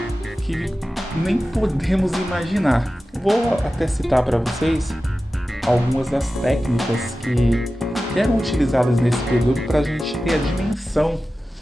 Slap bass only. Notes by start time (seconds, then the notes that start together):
0.24 G#2
0.38 muted slap bass stroke
0.53 A#2
0.82 A#1
1.11 C2
1.26 D#1
1.40 E1
1.55 F1
1.99 F1
2.13 muted slap bass stroke
2.28 F2
2.57 D#2
2.86 F2
3.15 F1
3.44 G#1
3.59 D#1
3.73 E1
3.88 F1
4.31 F1
4.61 F2
4.90 D#2
5.04 F2
5.34 F2
5.48 G#2
5.63 F2
5.77 C2
6.06 A1
6.21 A#1
6.65 A#1
6.79 muted slap bass stroke
6.94 A#2
7.23 G#2
7.37 muted slap bass stroke
7.52 A#2
7.81 A#1
8.10 C#2
8.25 G#1
8.39 A1
8.54 A#1
8.98 A#1
9.27 A#2
9.56 G#2
9.70 muted slap bass stroke
9.85 A#2
10.14 A#1
10.43 C2
10.58 D#1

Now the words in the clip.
que nem podemos imaginar. Vou até citar para vocês algumas das técnicas que, que eram utilizadas nesse período para a gente ter a dimensão